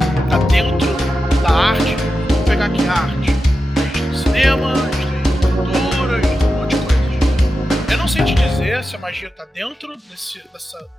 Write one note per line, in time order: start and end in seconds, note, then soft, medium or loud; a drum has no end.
0.01 0.43 C2 loud
0.01 0.47 D#4 medium
0.01 0.47 F#4 medium
0.01 0.47 A#4 loud
0.01 0.30 F#5 medium
0.01 clap loud
0.01 mid tom medium
0.01 tambourine medium
0.17 mid tom medium
0.32 0.43 C4 medium
0.32 0.43 D#4 medium
0.32 0.43 F#4 medium
0.32 0.43 G#4 medium
0.32 0.43 C5 loud
0.32 0.49 A#5 medium
0.32 floor tom loud
0.32 tambourine medium
0.41 floor tom medium
0.46 0.87 D#3 medium
0.46 1.08 C#4 medium
0.46 0.50 B4 medium
0.46 kick loud
0.46 ride bell medium
0.46 tambourine medium
0.50 0.92 C#2 loud
0.50 1.27 C#3 medium
0.50 0.87 F3 soft
0.50 1.08 F4 medium
0.50 1.45 F4 medium
0.50 1.08 G#4 medium
0.50 0.81 G#4 medium
0.50 0.82 C5 loud
0.50 1.09 C5 medium
0.50 1.09 F5 medium
0.81 1.45 G#4 medium
0.81 1.45 C5 medium
0.81 1.51 F5 loud
0.81 snare loud
0.81 ride bell medium
0.81 tambourine medium
0.99 1.41 C2 medium
0.99 clap medium
0.99 ride bell medium
0.99 tambourine medium
1.31 kick medium
1.31 snare loud
1.31 ride bell medium
1.31 tambourine medium
1.47 1.90 F1 loud
1.47 2.42 D#3 medium
1.47 2.43 A3 medium
1.47 2.43 C4 medium
1.47 2.10 D#4 medium
1.47 2.10 F4 medium
1.47 2.43 A4 medium
1.47 2.11 A4 medium
1.47 1.97 C5 medium
1.47 2.11 C5 medium
1.47 1.99 D#5 loud
1.47 2.11 F5 medium
1.47 kick loud
1.47 ride bell medium
1.47 tambourine medium
1.80 snare loud
1.80 clap medium
1.80 ride bell medium
1.80 tambourine medium
1.97 2.24 A1 medium
1.97 2.31 C5 loud
1.97 clap medium
1.97 ride bell medium
1.97 tambourine medium
2.29 2.44 A1 medium
2.29 3.24 C#4 medium
2.29 2.39 D#4 medium
2.29 2.39 F4 medium
2.29 3.24 F4 medium
2.29 2.76 G#4 medium
2.29 2.39 A4 medium
2.29 2.40 C5 medium
2.29 2.40 D#5 medium
2.29 kick loud
2.29 snare loud
2.29 ride bell medium
2.29 tambourine medium
2.46 2.89 A#1 loud
2.46 3.24 A#2 medium
2.46 3.24 C#3 medium
2.46 3.24 G#3 medium
2.46 3.05 C#4 medium
2.46 3.05 F4 medium
2.46 3.05 G#4 medium
2.46 3.05 A#4 medium
2.46 3.25 C5 medium
2.46 3.05 F5 medium
2.46 kick loud
2.46 ride bell medium
2.46 tambourine medium
2.78 snare loud
2.78 ride bell medium
2.78 tambourine medium
2.96 3.38 C2 loud
2.96 clap medium
2.96 ride bell medium
2.96 tambourine medium
3.27 kick medium
3.27 snare loud
3.27 ride bell medium
3.27 tambourine medium
3.44 3.87 C#2 loud
3.44 kick loud
3.44 ride bell medium
3.44 tambourine medium
3.77 snare loud
3.77 clap medium
3.77 ride bell medium
3.77 tambourine medium
3.94 4.22 D#2 loud
3.94 4.41 C#4 medium
3.94 4.40 F4 medium
3.94 4.45 A#4 loud
3.94 clap medium
3.94 ride bell medium
3.94 tambourine medium
4.26 4.41 D2 medium
4.26 4.36 C#4 medium
4.26 4.36 F4 medium
4.26 4.36 G#4 medium
4.26 4.36 A#4 medium
4.26 4.36 D#5 medium
4.26 kick loud
4.26 snare loud
4.26 ride bell medium
4.26 tambourine medium
4.43 4.86 D#2 loud
4.43 5.21 D#3 medium
4.43 5.02 C#4 medium
4.43 5.02 D#4 medium
4.43 5.02 F#4 medium
4.43 5.38 F#4 medium
4.43 5.02 A#4 medium
4.43 5.45 C5 loud
4.43 5.02 D#5 medium
4.43 kick loud
4.43 ride bell medium
4.43 tambourine medium
4.75 snare loud
4.75 ride bell medium
4.75 tambourine medium
4.92 5.35 C#2 medium
4.92 clap medium
4.92 ride bell medium
4.92 tambourine medium
5.25 6.37 F#3 soft
5.25 6.37 C#4 medium
5.25 6.37 F4 medium
5.25 kick medium
5.25 snare loud
5.25 ride bell medium
5.25 tambourine medium
5.42 5.84 A#1 loud
5.42 6.23 F#4 medium
5.42 5.93 A#4 medium
5.42 5.89 C#5 loud
5.42 kick loud
5.42 ride bell medium
5.42 tambourine medium
5.74 snare loud
5.74 clap medium
5.74 ride bell medium
5.74 tambourine medium
5.92 6.18 C2 medium
5.92 6.25 A#4 loud
5.92 clap medium
5.92 ride bell medium
5.92 tambourine medium
6.22 6.38 G1 medium
6.22 6.32 C#4 medium
6.22 6.33 D#4 medium
6.22 7.84 D#4 medium
6.22 6.33 F#4 medium
6.22 7.84 F#4 medium
6.22 6.33 A#4 medium
6.22 7.85 C5 loud
6.22 6.33 D#5 medium
6.22 kick loud
6.22 snare loud
6.22 ride bell medium
6.22 tambourine medium
6.39 6.83 G#1 loud
6.39 7.18 G#2 medium
6.39 7.68 F#3 medium
6.39 7.69 A#3 medium
6.39 6.98 C4 medium
6.39 7.69 C4 medium
6.39 6.99 D#4 medium
6.39 6.99 F#4 medium
6.39 6.99 G#4 medium
6.39 6.99 D#5 medium
6.39 kick loud
6.39 ride bell medium
6.39 tambourine medium
6.72 snare loud
6.72 ride bell medium
6.72 tambourine medium
6.89 7.39 C2 loud
6.89 kick loud
6.89 clap medium
6.89 ride bell medium
6.89 tambourine loud
7.21 kick medium
7.21 snare loud
7.21 ride bell medium
7.21 tambourine medium
7.39 7.81 G#1 medium
7.39 kick loud
7.39 ride bell medium
7.39 tambourine medium
7.70 7.86 F#3 medium
7.70 7.86 A#3 soft
7.70 7.86 C4 medium
7.70 snare loud
7.70 clap medium
7.70 ride bell medium
7.70 tambourine medium
7.88 8.15 A#1 medium
7.88 snare medium
7.88 clap medium
7.88 tambourine medium
8.04 high tom medium
8.18 8.34 G#1 medium
8.18 8.29 C4 medium
8.18 8.29 D#4 medium
8.18 8.29 F#4 medium
8.18 8.29 G#4 medium
8.18 8.29 F5 medium
8.18 mid tom loud
8.18 tambourine medium
8.28 floor tom medium
8.36 8.66 C#2 loud
8.36 8.66 C#2 medium
8.36 8.66 F3 medium
8.36 8.66 G#3 medium
8.36 8.66 C4 medium
8.36 8.66 C#4 medium
8.36 8.67 C#4 medium
8.36 8.66 G#4 medium
8.36 8.67 C5 medium
8.36 8.66 F5 medium
8.36 kick loud
8.36 clap medium
8.36 crash medium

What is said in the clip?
tá dentro da arte, vamos pegar aqui a arte. A gente tem cinema, a gente tem literatura, a gente tem um monte de coisas. Eu não sei te dizer se a magia tá dentro desse, dessa,